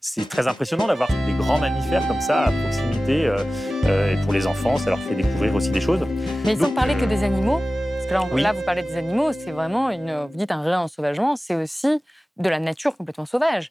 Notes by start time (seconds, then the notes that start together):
0.18 snare
0.33 snare
0.48 snare
0.67 C5
0.79 snare
0.95 D5
1.09 C2 C3 G3 C4 E4 G4 E5, kick, closed hi-hat
1.41 E5
1.55 G3 C4 E4 G4 G5, cross-stick, closed hi-hat
1.85 C4 E4 G4 G5
2.01 G3 C4 E4 G4, cross-stick, closed hi-hat
2.31 C4 E4 G4 E5
2.46 G1 C3 G3 C4 E4 G4, kick, closed hi-hat
2.78 D5
2.92 G3 C4 E4 G4 C5, cross-stick, closed hi-hat
3.36 G3 C4 E4 G4, cross-stick, closed hi-hat
3.40 C5
3.67 C4 E4 G4
3.71 D5
3.83 G1 G2 D3 G3 B3 D4 G4 E5, kick, closed hi-hat
4.16 E5
4.28 G3 B3 D4 G4 D5, cross-stick, closed hi-hat
4.58 G3 B3 D4 G4
4.69 E5
4.74 G3 B3 D4 G4, cross-stick, closed hi-hat
4.79 D5
5.06 G3 B3 D4 G4 C5
5.22 C2 C3 G3 C4 E4 G4, kick, closed hi-hat
5.72 G3 C4 E4 G4, cross-stick, closed hi-hat
6.06 C4 E4 G4
6.25 G3 C4 E4 G4, snare
6.44 snare
6.61 C4 E4 G4, snare
6.77 C3
6.81 C2 G3 C5, kick, splash
6.86 C4 E4
6.93 G4